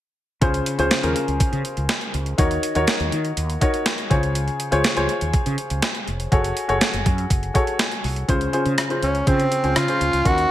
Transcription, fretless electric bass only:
0.42 C#2
0.79 C#2
1.03 D#2
1.28 C#2
1.52 C#3
1.77 C#2
2.14 C#2
2.38 D#2
2.75 D#2
3.00 D#2
3.12 D#3
3.37 D#2
4.11 C#2
4.72 C#2
4.97 C#2
5.21 D#2
5.46 C#3
5.71 C#2
6.08 F1
6.32 F#1
6.69 F#1
6.93 F#1
7.06 F#2
7.30 F#1
8.04 C2
8.29 C#2
8.66 C#3
9.02 C#2
9.27 C#3
9.64 C#2
9.76 C#3
10.01 C#2
10.13 C#2
10.26 D#2

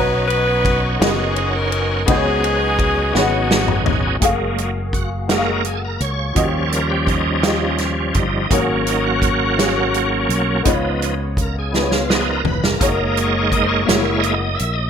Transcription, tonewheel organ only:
Already playing: F#3 B3 C#4 D#4 C#5
2.05 F#3 B3 C#4 D#4 G#4
4.24 F#3 G#3 A#3
4.93 F#4
5.31 F#3 G#3 A#3 A#4
5.65 G#4
5.77 A4
5.85 A#4
6.01 C#5
6.36 F3 G3 C#4
6.69 A4
6.74 A#4
6.90 G4
7.07 D#4
7.80 C#4
7.99 C#4
8.14 D#4
8.51 F#3 A#3 C#4
8.89 D#4
9.06 F#4
10.67 F3 B3 D#4
11.41 A#4
11.59 G#4
11.92 F4
12.10 F3 B3 D#4 G#4
12.28 A#4
12.47 B4
12.64 A#4
12.80 G#3 A#3 D#4
13.18 C#5
13.52 D#5
13.63 C5
13.68 C#5
13.85 G#3 A#3 E4
14.20 D#5
14.55 E5
14.73 D#5

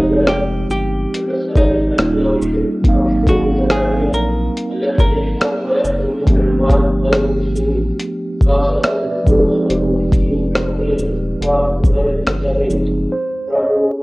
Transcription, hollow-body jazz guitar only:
Already playing: D#4
0.29 G4
0.71 G4
1.57 D#4
3.29 F#4
3.71 G#4
4.14 A#4
5.00 A#4

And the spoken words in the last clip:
البلد عن مسألة الأكل أو الشرب أو الشرب من الآنية التي يشرب ويأكل منها العمال غير المسلمين خاصة الهندوس والمشركين وبقية الكفار من غير الكتابين نرجو